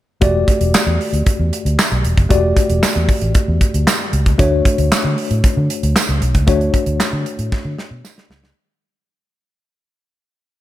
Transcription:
0.21 0.42 E1 loud
0.21 2.26 A3 medium
0.21 2.26 F#4 medium
0.21 2.27 G4 medium
0.21 2.27 D5 medium
0.21 kick loud
0.21 closed hi-hat medium
0.48 kick medium
0.48 closed hi-hat medium
0.61 0.71 E1 medium
0.61 closed hi-hat medium
0.74 snare loud
0.74 clap medium
0.74 tambourine medium
0.87 0.97 E2 medium
1.01 open hi-hat medium
1.13 1.23 D2 medium
1.13 closed hi-hat medium
1.26 kick loud
1.26 closed hi-hat medium
1.39 1.50 E2 loud
1.53 closed hi-hat medium
1.65 1.76 D2 medium
1.65 closed hi-hat medium
1.79 snare loud
1.79 clap medium
1.79 tambourine medium
1.92 2.02 B1 medium
1.92 closed hi-hat soft
2.05 2.15 E1 medium
2.05 closed hi-hat medium
2.17 2.28 F#1 loud
2.17 kick medium
2.17 closed hi-hat soft
2.29 2.51 E1 loud
2.29 4.35 A3 medium
2.29 4.35 F#4 medium
2.29 4.35 G4 medium
2.29 4.35 D5 medium
2.29 kick loud
2.29 closed hi-hat medium
2.57 kick medium
2.57 closed hi-hat medium
2.69 2.80 E1 medium
2.69 closed hi-hat medium
2.83 snare loud
2.83 clap medium
2.83 tambourine medium
2.95 3.06 E2 medium
2.95 closed hi-hat soft
3.09 kick medium
3.09 open hi-hat medium
3.21 3.32 A1 medium
3.21 closed hi-hat medium
3.35 kick loud
3.35 closed hi-hat medium
3.48 3.58 E2 medium
3.61 kick medium
3.61 closed hi-hat medium
3.74 3.84 D2 medium
3.74 closed hi-hat medium
3.87 snare loud
3.87 clap medium
3.87 tambourine medium
4.13 4.34 C#2 medium
4.13 closed hi-hat medium
4.26 kick medium
4.26 closed hi-hat medium
4.38 4.60 D2 loud
4.38 6.43 A3 medium
4.38 6.44 D4 medium
4.38 6.44 F#4 medium
4.38 6.44 C#5 medium
4.38 kick loud
4.38 closed hi-hat medium
4.65 kick medium
4.65 closed hi-hat medium
4.78 4.89 D2 loud
4.78 closed hi-hat medium
4.92 snare loud
4.92 clap medium
4.92 tambourine medium
5.04 5.15 D3 medium
5.18 open hi-hat medium
5.31 5.41 A2 medium
5.31 closed hi-hat medium
5.44 kick loud
5.44 closed hi-hat medium
5.57 5.67 D3 loud
5.70 closed hi-hat medium
5.83 5.93 D2 medium
5.83 closed hi-hat medium
5.96 snare loud
5.96 clap medium
5.96 tambourine medium
6.09 6.19 C#2 medium
6.09 closed hi-hat soft
6.22 6.32 B1 medium
6.22 closed hi-hat medium
6.35 6.45 C#2 medium
6.35 kick medium
6.35 closed hi-hat soft
6.47 6.68 D2 loud
6.47 8.52 A3 medium
6.47 8.52 D4 medium
6.47 8.53 F#4 medium
6.47 8.53 C#5 medium
6.47 kick loud
6.47 closed hi-hat medium
6.61 closed hi-hat soft
6.74 kick medium
6.74 closed hi-hat medium
6.86 6.97 D2 medium
6.86 closed hi-hat soft
7.00 muted fingered electric bass stroke soft
7.00 snare loud
7.00 clap medium
7.00 tambourine medium
7.13 7.23 D3 medium
7.26 closed hi-hat medium
7.39 7.49 A2 medium
7.39 closed hi-hat medium
7.52 kick loud
7.52 snare medium
7.65 7.75 D3 medium
7.79 snare medium
7.91 8.01 B2 medium
8.05 snare medium
8.05 tambourine medium
8.18 snare medium
8.30 8.51 C#2 medium
8.30 snare medium
8.44 snare medium

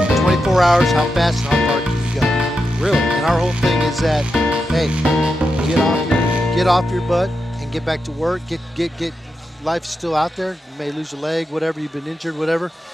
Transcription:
0.09 0.38 D#2 medium
0.09 0.34 D#4 medium
0.09 0.34 G4 medium
0.09 0.35 C5 medium
0.09 low conga medium
0.09 low timbale medium
0.09 short guiro medium
0.27 low conga medium
0.27 short guiro medium
0.45 1.01 A#1 medium
0.45 high timbale medium
0.45 long guiro medium
0.80 1.05 D4 medium
0.80 1.05 F4 medium
0.80 1.06 A#4 medium
0.80 high conga medium
0.80 high timbale medium
0.80 short guiro medium
0.98 high timbale medium
0.98 short guiro medium
1.16 1.44 A#1 medium
1.16 high timbale medium
1.16 long guiro medium
1.51 1.65 D2 medium
1.51 1.76 D4 medium
1.51 1.76 F4 medium
1.51 1.76 A#4 medium
1.51 high conga medium
1.51 high timbale medium
1.51 short guiro medium
1.69 high timbale medium
1.69 short guiro medium
1.86 2.43 A#1 medium
1.86 high timbale medium
1.86 long guiro medium
2.22 2.47 D4 medium
2.22 2.47 F4 medium
2.22 2.47 A4 medium
2.22 high conga medium
2.22 high timbale medium
2.22 short guiro medium
2.40 high timbale medium
2.40 short guiro medium
2.57 2.86 A#1 medium
2.57 high timbale medium
2.57 long guiro medium
2.92 3.07 D2 medium
2.92 3.18 D4 medium
2.92 3.18 F4 medium
2.92 3.18 A#4 medium
2.92 high conga medium
2.92 high timbale medium
2.92 short guiro medium
3.10 high timbale medium
3.10 short guiro medium
3.28 3.85 A#1 medium
3.28 high timbale medium
3.28 long guiro medium
3.63 3.88 D4 medium
3.63 3.88 F4 medium
3.63 3.89 A#4 medium
3.63 high conga medium
3.63 high timbale medium
3.63 short guiro medium
3.81 high timbale medium
3.81 short guiro medium
3.98 4.27 A#1 medium
3.98 high timbale medium
3.98 long guiro medium
4.34 4.49 D2 medium
4.34 4.59 D4 medium
4.34 4.59 F4 medium
4.34 4.60 A#4 medium
4.34 high conga medium
4.34 high timbale medium
4.34 short guiro medium
4.52 high timbale medium
4.52 short guiro medium
4.70 5.27 D#2 medium
4.70 high timbale medium
4.70 long guiro medium
5.05 5.30 D#4 medium
5.05 5.30 G4 medium
5.05 5.31 A#4 medium
5.05 high conga medium
5.05 high timbale medium
5.05 short guiro medium
5.23 short guiro medium
5.41 5.69 D#2 medium
5.41 high timbale medium
5.41 long guiro medium
5.58 high conga medium
5.58 low timbale medium
5.76 5.91 G2 medium
5.76 6.01 D#4 medium
5.76 6.01 G4 medium
5.76 6.01 A#4 medium
5.76 high conga medium
5.76 low timbale medium
5.76 short guiro medium
5.94 low timbale medium
5.94 short guiro medium
6.10 10.41 A#1 medium
6.10 10.40 D4 medium
6.10 10.41 F4 medium
6.10 low conga medium
6.10 low timbale medium
6.10 long guiro medium
6.14 10.42 A#4 medium

